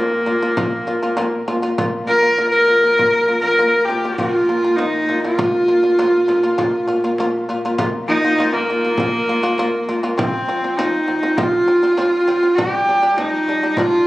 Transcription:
Already playing: A#2 A#3 F4
0.26 A#3 F4, frame drum
0.42 A#3 F4
0.57 A#2 A#3 F4, frame drum
0.87 A#3 F4, frame drum
1.03 A#3 F4
1.17 A#3 F4, frame drum
1.48 A#3 F4, frame drum
1.62 A#3 F4
1.78 A#3 F4, frame drum
2.07 A#3 F4 A#4, frame drum
2.22 A#3 F4
2.38 A#3 F4, frame drum
2.51 A#4
2.68 A#3 F4, frame drum
2.83 A#3 F4
2.99 A#3 F4, frame drum
3.28 A#3 F4, frame drum
3.41 A#3 F4 A#4
3.58 A#3 F4, frame drum
3.85 G4, frame drum
3.89 A#3 F4
4.04 A#3 F4
4.16 A#3 F4, frame drum
4.49 A#3 F4, frame drum
4.64 A#3 F4
4.76 A#3 D#4 F4, frame drum
5.09 A#3 F4, frame drum
5.20 F4
5.24 A#3 F4
5.38 A#2 A#3 F4, frame drum
5.68 A#3 F4, frame drum
5.83 A#3 F4
5.99 A#3 F4, frame drum
6.28 A#3 F4, frame drum
6.43 A#3 F4
6.58 A#3 F4, frame drum
6.88 A#3 F4, frame drum
7.04 A#3 F4
7.18 A#3 F4, frame drum
7.48 A#3 F4, frame drum
7.65 A#3 F4
7.78 A#3 F4, frame drum
8.08 A#3 D#4 F4, frame drum
8.24 A#3 F4
8.39 A#3 F4, frame drum
8.53 A#3
8.70 A#3 F4
8.85 A#3 F4
8.98 A#3 F4, frame drum
9.28 A#3 F4, frame drum
9.43 A#3 F4
9.58 A#3 F4, frame drum
9.89 A#3 F4, frame drum
10.03 A#3 F4
10.18 F3 C4, frame drum
10.48 F3 C4, frame drum
10.64 F3 C4
10.78 F3 C4 D#4, frame drum
11.08 F3 C4, frame drum
11.23 F3 C4
11.37 F3 C4 F4, frame drum
11.68 F3 C4
11.83 F3 C4
11.97 F3 C4, frame drum
12.28 F3 C4, frame drum
12.43 F3 C4
12.56 G3 D4 G4, frame drum
12.88 G3 D4, frame drum
13.03 G3 D4
13.17 G3 D4 D#4, frame drum
13.47 G3 D4, frame drum
13.63 G3 D4
13.77 G3 D4 F4, frame drum

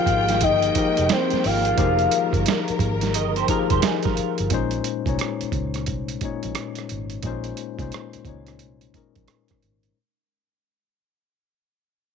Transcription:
Already playing: D#3 F3 G#3 A#3 D#4 G4 G#4 A#4 F5 G5
0.06 G#1, kick, closed hi-hat
0.28 snare, closed hi-hat
0.41 G1 D#5, kick, closed hi-hat
0.62 closed hi-hat
0.75 F3 D#4 G4 G#4 A#4, kick, closed hi-hat
0.97 F1, closed hi-hat
1.09 C5, snare, closed hi-hat
1.30 muted fingered electric bass stroke, snare, closed hi-hat
1.44 G#1 F5, open hi-hat
1.65 closed hi-hat
1.77 F1 F3 D#4 G4 G#4 A#4, kick, closed hi-hat
1.99 closed hi-hat
2.11 closed hi-hat
2.33 G1, kick, closed hi-hat
2.46 snare, closed hi-hat
2.68 muted fingered electric bass stroke, closed hi-hat
2.79 G#1, kick, closed hi-hat
3.01 snare, closed hi-hat
3.14 G1 A#4 D#5, closed hi-hat
3.36 G4 C5, closed hi-hat
3.48 F3 D#4 F4 G4 G#4 A#4, kick, closed hi-hat
3.70 F1 G4 C5, kick, closed hi-hat
3.82 D#4 G#4, snare, closed hi-hat
4.03 F4 A#4, kick, snare, closed hi-hat
4.17 muted fingered electric bass stroke, closed hi-hat
4.38 G1, closed hi-hat
4.50 A#1 A#2 G#3 C#4 D#4, kick, closed hi-hat
4.54 C5
4.71 closed hi-hat
4.84 closed hi-hat
5.06 C2 A#2 G#3 C#4 D#4 C#5, kick, closed hi-hat
5.19 cross-stick, closed hi-hat
5.41 muted fingered electric bass stroke, closed hi-hat
5.52 C#2, kick, closed hi-hat
5.74 cross-stick, closed hi-hat
5.86 C2, kick, closed hi-hat
6.08 closed hi-hat
6.21 A#2 G#3 C#4 D#4, kick, closed hi-hat
6.25 C#5
6.43 A#1, closed hi-hat
6.55 cross-stick, closed hi-hat
6.75 cross-stick, closed hi-hat
6.89 G#1, closed hi-hat
7.10 closed hi-hat
7.23 A#1 A#2 G#3 C#4 D#4, kick, closed hi-hat
7.27 C5
7.44 closed hi-hat
7.57 closed hi-hat
7.78 C2 A#2 G#3 C#4 D#4 C5, kick, closed hi-hat
7.92 cross-stick, closed hi-hat
8.13 muted fingered electric bass stroke, closed hi-hat
8.25 C#2 A#2 G#3 C#4 D#4, kick, closed hi-hat
8.29 C#5
8.47 cross-stick, closed hi-hat
8.59 C2, closed hi-hat
8.81 closed hi-hat
8.93 A#2 G#3 C#4 D#4 A#4, kick, closed hi-hat
9.15 A#1, kick, closed hi-hat
9.28 cross-stick, closed hi-hat
9.48 kick, cross-stick, closed hi-hat
9.62 G#1, closed hi-hat
9.83 closed hi-hat

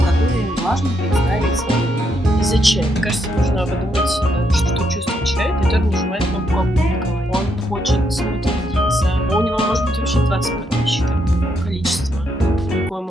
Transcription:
Already playing: C#4
0.00 D#2 F4 F#4 C#5, muted clean electric guitar stroke, kick, ride
0.14 D#3 A#3 C#4 F#4
0.28 A#1, muted clean electric guitar stroke, ride
0.56 muted fingered electric bass stroke, snare, ride
0.70 F#2, muted clean electric guitar stroke
0.85 muted clean electric guitar stroke, ride
0.99 A#3 C#4 F#4
1.11 A#1 A#2 G#3 C4 C#4 F4 G#4, kick, ride
1.16 A#4
1.27 muted clean electric guitar stroke
1.41 A#2 G#3 C#4 F4 C#5, kick, ride
1.55 A#4, muted clean electric guitar stroke
1.67 A#2 C4 C#4 G#4, snare, ride
1.73 A#4
1.83 muted clean electric guitar stroke
1.97 A#2 G#3 C#4 F4, ride
2.11 F#1, muted clean electric guitar stroke
2.24 F1 A3 D#4 G#4, muted clean electric guitar stroke, kick, ride
2.39 F3 A3 D#4 G#4
2.53 C2, muted clean electric guitar stroke, kick, ride
2.82 snare
2.95 G#1, muted clean electric guitar stroke, high tom
3.09 muted clean electric guitar stroke, mid tom
3.23 A3 D#4 G#4, floor tom
3.37 A#1 A#2 G#3 C4 C#4 F4 G#4, kick, closed hi-hat
3.53 muted clean electric guitar stroke
3.66 A#2 G#3 C#4 F4, closed hi-hat
3.81 muted clean electric guitar stroke
3.93 G#1 C4 C#4 G#4, kick, snare, closed hi-hat
3.97 D#5
4.09 muted clean electric guitar stroke
4.22 A#2 G#3 C#4 F4 C#5, kick, closed hi-hat
4.36 A#1, muted clean electric guitar stroke
4.50 muted clean electric guitar stroke, kick, closed hi-hat
4.54 A#4
4.66 A#2 G#3 C#4 F4
4.78 F2 C#5, muted clean electric guitar stroke, closed hi-hat
5.06 A#4, muted fingered electric bass stroke, snare, closed hi-hat
5.21 C#2, muted clean electric guitar stroke
5.35 G#4, muted clean electric guitar stroke, closed hi-hat
5.49 G#3 C#4 F4
5.62 D#2 D#3 F#3 A#3 C#4 F4 F#4 A#4, kick, closed hi-hat
5.78 muted clean electric guitar stroke
5.92 D#3 A#3 C#4 F#4 G#4, closed hi-hat
6.06 muted clean electric guitar stroke
6.20 D#3 F#3 C#4 F4, kick, snare, closed hi-hat
6.34 muted clean electric guitar stroke
6.48 D#3 A#3 C#4 F#4, kick, closed hi-hat
6.62 A#1, muted clean electric guitar stroke
6.76 F4, muted clean electric guitar stroke, kick, closed hi-hat
6.91 D#3 A#3 C#4 F#4
7.04 A#1, muted clean electric guitar stroke, closed hi-hat
7.33 snare, closed hi-hat
7.47 G#2, muted clean electric guitar stroke
7.61 muted clean electric guitar stroke, closed hi-hat
7.75 A#3 C#4 F#4
7.88 A#1 A#2 F3 G#3 C4 C#4 G#4, kick, closed hi-hat
8.04 muted clean electric guitar stroke
8.17 A#2 F3 G#3 C#4 F4, closed hi-hat
8.31 muted clean electric guitar stroke
8.44 G#1 C4 C#4 G#4, kick, snare, closed hi-hat
8.60 muted clean electric guitar stroke
8.74 A#2 F3 G#3 C#4 D#5, kick, closed hi-hat
8.87 A#1, muted clean electric guitar stroke
9.02 C#5, muted clean electric guitar stroke, kick, closed hi-hat
9.16 A#2 F3 G#3 C#4
9.29 F2 D#5, muted clean electric guitar stroke, closed hi-hat
9.58 D#5, muted fingered electric bass stroke, snare, closed hi-hat
9.72 C#2, muted clean electric guitar stroke
9.86 C#5, muted clean electric guitar stroke, closed hi-hat
10.01 F3 G#3 C#4
10.14 A#2 C4 C#4 G#4 C#5, kick, closed hi-hat
10.30 muted clean electric guitar stroke
10.42 A#2 F3 G#3 C#4 A#4, closed hi-hat
10.59 muted clean electric guitar stroke
10.70 A#2 C4 C#4 D#4 G#4, snare, closed hi-hat
10.87 muted clean electric guitar stroke
10.99 A#2 F3 G#3 C#4, kick, closed hi-hat
11.14 F2, muted clean electric guitar stroke
11.27 muted clean electric guitar stroke, kick, closed hi-hat
11.42 A#2 F3 G#3 C#4
11.56 F2, muted clean electric guitar stroke, closed hi-hat
11.84 snare, closed hi-hat
11.98 C#2, muted clean electric guitar stroke
12.12 muted clean electric guitar stroke, closed hi-hat
12.26 F3 G#3 C#4
12.40 F#1 F#2 E3 A#3 C#4 E4 G#4, kick, closed hi-hat
12.54 muted clean electric guitar stroke
12.69 F#2 E3 A#3 C#4 F#4, closed hi-hat
12.83 muted clean electric guitar stroke

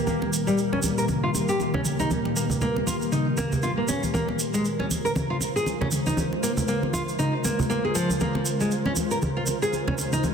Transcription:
Already playing: A#2 D#3 G3 A#3 G4 A#4
0.07 A#3, high conga, shaker
0.22 muted conga
0.33 shaker
0.47 G3, muted conga, shaker
0.58 shaker
0.72 C#4, muted conga
0.83 high conga, shaker
0.98 A#4, shaker
1.08 mid tom, muted conga, high conga, shaker
1.23 F4
1.35 muted conga, shaker
1.49 G4, shaker
1.60 muted conga, shaker
1.74 C#4, high conga, low conga
1.85 mid tom, muted conga, shaker
1.99 D#4, high conga, shaker
2.11 high conga, shaker
2.25 muted conga
2.36 A#3, shaker
2.50 muted conga, low conga, shaker
2.61 A#3, low conga, shaker
2.76 muted conga
2.87 F4, high conga, shaker
3.02 shaker
3.12 D#4, mid tom, muted conga, shaker
3.37 A#3, mid tom, muted conga, high conga, shaker
3.52 low conga, shaker
3.63 F4, muted conga, shaker
3.77 A#3
3.88 C#4, muted conga, shaker
4.03 high conga, shaker
4.13 C#3 G#3 A#3 F4 A#4 C5, high conga, shaker
4.29 muted conga
4.39 shaker
4.54 G#3, muted conga, shaker
4.65 shaker
4.79 C#4, muted conga
4.91 high conga, shaker
5.05 A#4, shaker
5.15 mid tom, muted conga, high conga, shaker
5.30 F4
5.41 muted conga, shaker
5.56 G#4, shaker
5.66 muted conga, shaker
5.81 C#4, high conga, low conga
5.91 mid tom, muted conga, shaker
6.06 D#4, high conga, shaker
6.17 high conga, shaker
6.33 muted conga
6.43 A#3, shaker
6.57 muted conga, low conga, shaker
6.68 A#3, shaker
6.83 muted conga
6.93 F4, high conga, shaker
7.09 shaker
7.19 D#4, mid tom, muted conga, shaker
7.44 A#3, muted conga, shaker
7.59 low conga, shaker
7.70 A#3, muted conga, shaker
7.85 G#4
7.95 F3, muted conga, shaker
8.10 high conga, shaker
8.20 A#3, high conga, shaker
8.35 muted conga
8.46 shaker
8.61 G#3, muted conga, shaker
8.71 shaker
8.85 C#4, muted conga
8.96 high conga, shaker
9.11 A#4, shaker
9.22 mid tom, muted conga, high conga, shaker
9.37 F4
9.46 muted conga, shaker
9.62 G#4, shaker
9.73 muted conga, shaker
9.87 C#4, high conga, low conga
9.98 mid tom, muted conga, shaker
10.13 D#4, high conga, shaker
10.23 high conga, shaker

